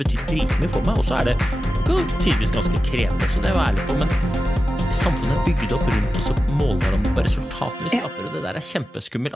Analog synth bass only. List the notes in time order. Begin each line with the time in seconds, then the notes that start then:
0.17 F1
0.28 F1
0.39 F1
0.62 F1
0.73 F1
0.84 F1
1.07 F1
1.18 F1
1.30 F1
1.52 F1
1.63 F1
1.75 D#1
1.97 F1
2.08 F1
2.20 F1
2.43 D#1
2.54 D#1
2.65 D#1
2.88 F1
2.99 F1
3.10 F1
3.33 A#1
3.44 A#1
3.55 A#1
3.78 F1
3.89 F1
4.00 F1
4.23 F1
4.34 F1
4.46 F1
4.68 F1
4.79 F1
4.91 F1
5.13 F1
5.24 F1
5.36 D#1
5.58 F1
5.69 F1
5.81 F1
6.03 D#1
6.14 D#1
6.26 D#1
6.48 F1
6.60 F1
6.71 F1
6.94 A#1
7.05 A#1
7.16 A#1
7.27 F1